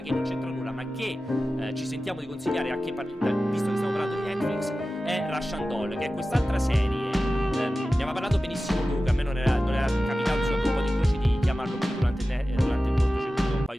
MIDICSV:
0, 0, Header, 1, 6, 480
1, 0, Start_track
1, 0, Key_signature, -3, "minor"
1, 0, Tempo, 779221
1, 72, Time_signature, 4, 2, 24, 8
1, 8416, End_track
2, 0, Start_track
2, 0, Title_t, "Tenor saxophone"
2, 0, Program_c, 0, 66
2, 2007, Note_on_c, 0, 67, 111
2, 2717, Note_on_c, 0, 62, 94
2, 2726, Note_off_c, 0, 67, 0
2, 2962, Note_on_c, 0, 63, 87
2, 2971, Note_off_c, 0, 62, 0
2, 3677, Note_off_c, 0, 63, 0
2, 3882, Note_on_c, 0, 59, 63
2, 3920, Note_on_c, 0, 60, 90
2, 3929, Note_off_c, 0, 59, 0
2, 4144, Note_on_c, 0, 67, 115
2, 4153, Note_off_c, 0, 60, 0
2, 4837, Note_on_c, 0, 64, 68
2, 4846, Note_off_c, 0, 67, 0
2, 4862, Note_on_c, 0, 65, 95
2, 4872, Note_off_c, 0, 64, 0
2, 5103, Note_off_c, 0, 65, 0
2, 5106, Note_on_c, 0, 63, 85
2, 5565, Note_off_c, 0, 63, 0
2, 5838, Note_on_c, 0, 65, 94
2, 6081, Note_on_c, 0, 70, 122
2, 6090, Note_off_c, 0, 65, 0
2, 6809, Note_on_c, 0, 68, 96
2, 6818, Note_off_c, 0, 70, 0
2, 7041, Note_off_c, 0, 68, 0
2, 7045, Note_on_c, 0, 67, 93
2, 7494, Note_off_c, 0, 67, 0
2, 7771, Note_on_c, 0, 67, 117
2, 8416, Note_off_c, 0, 67, 0
2, 8416, End_track
3, 0, Start_track
3, 0, Title_t, "Felt piano"
3, 0, Program_c, 1, 0
3, 0, Control_c, 1, 64, 127
3, 0, Note_on_c, 1, 51, 86
3, 0, Note_on_c, 1, 56, 93
3, 0, Note_on_c, 1, 67, 87
3, 0, Note_on_c, 1, 72, 106
3, 57, Note_on_c, 1, 48, 96
3, 64, Note_on_c, 1, 60, 81
3, 67, Note_on_c, 1, 63, 86
3, 75, Note_on_c, 1, 70, 109
3, 79, Control_c, 1, 64, 0
3, 81, Note_off_c, 1, 51, 0
3, 84, Note_off_c, 1, 56, 0
3, 84, Note_off_c, 1, 67, 0
3, 86, Note_off_c, 1, 72, 0
3, 201, Control_c, 1, 64, 127
3, 737, Note_off_c, 1, 48, 0
3, 741, Note_off_c, 1, 60, 0
3, 742, Note_off_c, 1, 63, 0
3, 747, Note_off_c, 1, 70, 0
3, 790, Note_on_c, 1, 48, 76
3, 794, Note_on_c, 1, 60, 74
3, 797, Note_on_c, 1, 62, 47
3, 805, Note_on_c, 1, 67, 73
3, 838, Note_on_c, 1, 63, 64
3, 839, Note_off_c, 1, 62, 0
3, 1509, Note_off_c, 1, 60, 0
3, 1511, Note_off_c, 1, 48, 0
3, 1513, Note_off_c, 1, 63, 0
3, 1513, Note_on_c, 1, 53, 102
3, 1518, Note_on_c, 1, 60, 93
3, 1519, Note_off_c, 1, 67, 0
3, 1521, Control_c, 1, 64, 0
3, 1522, Note_on_c, 1, 63, 95
3, 1527, Note_on_c, 1, 69, 117
3, 1618, Control_c, 1, 64, 127
3, 1961, Note_off_c, 1, 53, 0
3, 1964, Note_off_c, 1, 60, 0
3, 1966, Note_off_c, 1, 63, 0
3, 1968, Note_off_c, 1, 69, 0
3, 1978, Note_on_c, 1, 46, 102
3, 1981, Note_on_c, 1, 56, 100
3, 1986, Note_on_c, 1, 62, 101
3, 1990, Note_on_c, 1, 67, 103
3, 1996, Note_on_c, 1, 72, 111
3, 2000, Control_c, 1, 64, 0
3, 2104, Control_c, 1, 64, 127
3, 2658, Note_off_c, 1, 46, 0
3, 2660, Note_off_c, 1, 56, 0
3, 2662, Note_off_c, 1, 62, 0
3, 2664, Note_off_c, 1, 67, 0
3, 2667, Note_off_c, 1, 72, 0
3, 2713, Note_on_c, 1, 56, 83
3, 2718, Note_on_c, 1, 51, 75
3, 2721, Control_c, 1, 64, 0
3, 2721, Note_on_c, 1, 75, 74
3, 2725, Note_on_c, 1, 67, 82
3, 2730, Note_on_c, 1, 72, 91
3, 2822, Control_c, 1, 64, 127
3, 2841, Note_off_c, 1, 75, 0
3, 2847, Note_on_c, 1, 74, 71
3, 2946, Note_off_c, 1, 74, 0
3, 2951, Note_on_c, 1, 75, 72
3, 3175, Note_off_c, 1, 75, 0
3, 3196, Note_on_c, 1, 79, 66
3, 3417, Note_off_c, 1, 79, 0
3, 3439, Note_off_c, 1, 67, 0
3, 3439, Note_on_c, 1, 70, 64
3, 3439, Note_on_c, 1, 80, 67
3, 3441, Note_off_c, 1, 72, 0
3, 3443, Note_on_c, 1, 65, 54
3, 3562, Note_off_c, 1, 70, 0
3, 3564, Note_off_c, 1, 65, 0
3, 3568, Note_on_c, 1, 72, 60
3, 3570, Note_on_c, 1, 67, 55
3, 3610, Note_off_c, 1, 56, 0
3, 3612, Note_off_c, 1, 51, 0
3, 3659, Note_off_c, 1, 80, 0
3, 3669, Note_off_c, 1, 67, 0
3, 3669, Note_off_c, 1, 72, 0
3, 3670, Note_on_c, 1, 75, 69
3, 3671, Note_on_c, 1, 79, 68
3, 3677, Note_on_c, 1, 70, 58
3, 3793, Note_off_c, 1, 79, 0
3, 3797, Note_off_c, 1, 75, 0
3, 3801, Note_off_c, 1, 70, 0
3, 3802, Note_on_c, 1, 79, 66
3, 3806, Note_on_c, 1, 74, 50
3, 3899, Note_on_c, 1, 48, 98
3, 3902, Note_on_c, 1, 60, 82
3, 3908, Note_on_c, 1, 63, 82
3, 3912, Note_on_c, 1, 70, 86
3, 3919, Control_c, 1, 64, 0
3, 4022, Control_c, 1, 64, 127
3, 4032, Note_off_c, 1, 79, 0
3, 4034, Note_off_c, 1, 74, 0
3, 4579, Note_off_c, 1, 48, 0
3, 4580, Note_off_c, 1, 60, 0
3, 4583, Note_off_c, 1, 63, 0
3, 4585, Note_off_c, 1, 70, 0
3, 4624, Note_on_c, 1, 48, 76
3, 4626, Note_on_c, 1, 60, 57
3, 4632, Note_on_c, 1, 63, 60
3, 4638, Note_on_c, 1, 70, 77
3, 5347, Note_off_c, 1, 60, 0
3, 5348, Note_off_c, 1, 48, 0
3, 5350, Note_off_c, 1, 63, 0
3, 5353, Note_on_c, 1, 53, 78
3, 5355, Note_off_c, 1, 70, 0
3, 5356, Note_on_c, 1, 60, 72
3, 5360, Note_on_c, 1, 63, 75
3, 5362, Control_c, 1, 64, 0
3, 5367, Note_on_c, 1, 69, 84
3, 5469, Control_c, 1, 64, 127
3, 5801, Note_off_c, 1, 53, 0
3, 5803, Note_off_c, 1, 60, 0
3, 5805, Note_off_c, 1, 63, 0
3, 5808, Note_off_c, 1, 69, 0
3, 5824, Note_on_c, 1, 46, 110
3, 5827, Note_on_c, 1, 56, 94
3, 5833, Note_on_c, 1, 62, 98
3, 5835, Note_on_c, 1, 67, 90
3, 5839, Note_on_c, 1, 72, 115
3, 5841, Control_c, 1, 64, 0
3, 5951, Control_c, 1, 64, 127
3, 6501, Note_off_c, 1, 46, 0
3, 6502, Note_off_c, 1, 56, 0
3, 6505, Note_off_c, 1, 62, 0
3, 6506, Note_off_c, 1, 67, 0
3, 6508, Note_off_c, 1, 72, 0
3, 6557, Note_on_c, 1, 56, 86
3, 6561, Control_c, 1, 64, 0
3, 6561, Note_on_c, 1, 63, 85
3, 6567, Note_on_c, 1, 79, 88
3, 6570, Note_on_c, 1, 72, 100
3, 6669, Control_c, 1, 64, 127
3, 7452, Note_off_c, 1, 56, 0
3, 7454, Note_off_c, 1, 63, 0
3, 7457, Note_off_c, 1, 79, 0
3, 7458, Note_off_c, 1, 72, 0
3, 7743, Note_on_c, 1, 48, 97
3, 7750, Note_on_c, 1, 60, 91
3, 7756, Note_on_c, 1, 62, 71
3, 7761, Control_c, 1, 64, 0
3, 7761, Note_on_c, 1, 70, 104
3, 7796, Note_on_c, 1, 63, 94
3, 7798, Note_off_c, 1, 62, 0
3, 7878, Control_c, 1, 64, 127
3, 8416, Note_off_c, 1, 48, 0
3, 8416, Note_off_c, 1, 60, 0
3, 8416, Note_off_c, 1, 63, 0
3, 8416, Note_off_c, 1, 70, 0
3, 8416, End_track
4, 0, Start_track
4, 0, Title_t, "String machine"
4, 0, Program_c, 2, 50
4, 74, Note_on_c, 2, 48, 84
4, 74, Note_on_c, 2, 63, 90
4, 75, Note_on_c, 2, 58, 80
4, 1499, Note_off_c, 2, 48, 0
4, 1499, Note_off_c, 2, 58, 0
4, 1515, Note_on_c, 2, 69, 90
4, 1517, Note_on_c, 2, 53, 81
4, 1974, Note_off_c, 2, 63, 0
4, 1989, Note_off_c, 2, 69, 0
4, 1990, Note_off_c, 2, 53, 0
4, 1996, Note_on_c, 2, 58, 73
4, 1997, Note_on_c, 2, 56, 84
4, 1997, Note_on_c, 2, 62, 84
4, 2707, Note_off_c, 2, 58, 0
4, 2708, Note_off_c, 2, 62, 0
4, 2719, Note_on_c, 2, 51, 82
4, 2719, Note_on_c, 2, 60, 91
4, 3896, Note_off_c, 2, 56, 0
4, 3903, Note_off_c, 2, 60, 0
4, 3904, Note_off_c, 2, 51, 0
4, 3912, Note_on_c, 2, 48, 89
4, 3913, Note_on_c, 2, 63, 89
4, 3915, Note_on_c, 2, 58, 78
4, 5338, Note_off_c, 2, 48, 0
4, 5339, Note_off_c, 2, 58, 0
4, 5339, Note_off_c, 2, 63, 0
4, 5356, Note_on_c, 2, 69, 80
4, 5357, Note_on_c, 2, 53, 77
4, 5358, Note_on_c, 2, 63, 70
4, 5830, Note_off_c, 2, 53, 0
4, 5830, Note_off_c, 2, 63, 0
4, 5830, Note_off_c, 2, 69, 0
4, 5835, Note_on_c, 2, 58, 71
4, 5837, Note_on_c, 2, 56, 85
4, 5838, Note_on_c, 2, 62, 83
4, 6547, Note_off_c, 2, 58, 0
4, 6548, Note_off_c, 2, 62, 0
4, 6555, Note_on_c, 2, 60, 73
4, 6556, Note_on_c, 2, 79, 91
4, 7735, Note_off_c, 2, 56, 0
4, 7742, Note_off_c, 2, 60, 0
4, 7742, Note_off_c, 2, 79, 0
4, 7750, Note_on_c, 2, 58, 78
4, 7751, Note_on_c, 2, 51, 92
4, 7753, Note_on_c, 2, 48, 81
4, 8416, Note_off_c, 2, 48, 0
4, 8416, Note_off_c, 2, 51, 0
4, 8416, Note_off_c, 2, 58, 0
4, 8416, End_track
5, 0, Start_track
5, 0, Title_t, "Sub bass"
5, 0, Program_c, 3, 38
5, 3916, Note_on_c, 3, 36, 98
5, 4266, Note_off_c, 3, 36, 0
5, 4401, Note_on_c, 3, 31, 98
5, 4623, Note_off_c, 3, 31, 0
5, 5361, Note_on_c, 3, 29, 102
5, 5837, Note_on_c, 3, 34, 97
5, 5846, Note_off_c, 3, 29, 0
5, 6187, Note_off_c, 3, 34, 0
5, 6324, Note_on_c, 3, 29, 94
5, 6545, Note_off_c, 3, 29, 0
5, 6559, Note_on_c, 3, 32, 92
5, 7011, Note_off_c, 3, 32, 0
5, 7517, Note_on_c, 3, 31, 95
5, 7741, Note_off_c, 3, 31, 0
5, 7757, Note_on_c, 3, 36, 105
5, 8107, Note_off_c, 3, 36, 0
5, 8241, Note_on_c, 3, 31, 97
5, 8416, Note_off_c, 3, 31, 0
5, 8416, End_track
6, 0, Start_track
6, 0, Title_t, "Drums"
6, 3911, Note_on_c, 9, 36, 97
6, 3920, Note_on_c, 9, 42, 71
6, 3973, Note_off_c, 9, 36, 0
6, 3981, Note_off_c, 9, 42, 0
6, 4152, Note_on_c, 9, 36, 90
6, 4162, Note_on_c, 9, 42, 71
6, 4213, Note_off_c, 9, 36, 0
6, 4223, Note_off_c, 9, 42, 0
6, 4397, Note_on_c, 9, 42, 77
6, 4398, Note_on_c, 9, 39, 76
6, 4402, Note_on_c, 9, 38, 107
6, 4458, Note_off_c, 9, 42, 0
6, 4460, Note_off_c, 9, 39, 0
6, 4464, Note_off_c, 9, 38, 0
6, 4642, Note_on_c, 9, 42, 61
6, 4703, Note_off_c, 9, 42, 0
6, 4778, Note_on_c, 9, 42, 43
6, 4840, Note_off_c, 9, 42, 0
6, 4877, Note_on_c, 9, 36, 87
6, 4882, Note_on_c, 9, 42, 73
6, 4939, Note_off_c, 9, 36, 0
6, 4943, Note_off_c, 9, 42, 0
6, 5120, Note_on_c, 9, 36, 94
6, 5120, Note_on_c, 9, 42, 61
6, 5181, Note_off_c, 9, 36, 0
6, 5182, Note_off_c, 9, 42, 0
6, 5257, Note_on_c, 9, 38, 33
6, 5319, Note_off_c, 9, 38, 0
6, 5358, Note_on_c, 9, 39, 87
6, 5361, Note_on_c, 9, 38, 108
6, 5368, Note_on_c, 9, 42, 69
6, 5419, Note_off_c, 9, 39, 0
6, 5423, Note_off_c, 9, 38, 0
6, 5429, Note_off_c, 9, 42, 0
6, 5594, Note_on_c, 9, 36, 95
6, 5595, Note_on_c, 9, 42, 64
6, 5656, Note_off_c, 9, 36, 0
6, 5657, Note_off_c, 9, 42, 0
6, 5833, Note_on_c, 9, 36, 108
6, 5841, Note_on_c, 9, 42, 73
6, 5895, Note_off_c, 9, 36, 0
6, 5903, Note_off_c, 9, 42, 0
6, 6088, Note_on_c, 9, 42, 77
6, 6150, Note_off_c, 9, 42, 0
6, 6320, Note_on_c, 9, 42, 80
6, 6321, Note_on_c, 9, 39, 85
6, 6325, Note_on_c, 9, 38, 102
6, 6381, Note_off_c, 9, 42, 0
6, 6383, Note_off_c, 9, 39, 0
6, 6386, Note_off_c, 9, 38, 0
6, 6562, Note_on_c, 9, 42, 54
6, 6624, Note_off_c, 9, 42, 0
6, 6700, Note_on_c, 9, 42, 42
6, 6761, Note_off_c, 9, 42, 0
6, 6798, Note_on_c, 9, 36, 94
6, 6804, Note_on_c, 9, 42, 76
6, 6860, Note_off_c, 9, 36, 0
6, 6865, Note_off_c, 9, 42, 0
6, 6930, Note_on_c, 9, 36, 102
6, 6991, Note_off_c, 9, 36, 0
6, 7041, Note_on_c, 9, 36, 97
6, 7045, Note_on_c, 9, 42, 59
6, 7102, Note_off_c, 9, 36, 0
6, 7107, Note_off_c, 9, 42, 0
6, 7181, Note_on_c, 9, 38, 33
6, 7242, Note_off_c, 9, 38, 0
6, 7284, Note_on_c, 9, 39, 87
6, 7287, Note_on_c, 9, 38, 103
6, 7293, Note_on_c, 9, 42, 73
6, 7345, Note_off_c, 9, 39, 0
6, 7349, Note_off_c, 9, 38, 0
6, 7355, Note_off_c, 9, 42, 0
6, 7404, Note_on_c, 9, 36, 89
6, 7465, Note_off_c, 9, 36, 0
6, 7517, Note_on_c, 9, 42, 60
6, 7578, Note_off_c, 9, 42, 0
6, 7754, Note_on_c, 9, 36, 106
6, 7765, Note_on_c, 9, 42, 70
6, 7816, Note_off_c, 9, 36, 0
6, 7827, Note_off_c, 9, 42, 0
6, 7994, Note_on_c, 9, 36, 94
6, 8007, Note_on_c, 9, 42, 70
6, 8055, Note_off_c, 9, 36, 0
6, 8069, Note_off_c, 9, 42, 0
6, 8240, Note_on_c, 9, 42, 83
6, 8242, Note_on_c, 9, 39, 82
6, 8246, Note_on_c, 9, 38, 96
6, 8302, Note_off_c, 9, 42, 0
6, 8304, Note_off_c, 9, 39, 0
6, 8307, Note_off_c, 9, 38, 0
6, 8416, End_track
0, 0, End_of_file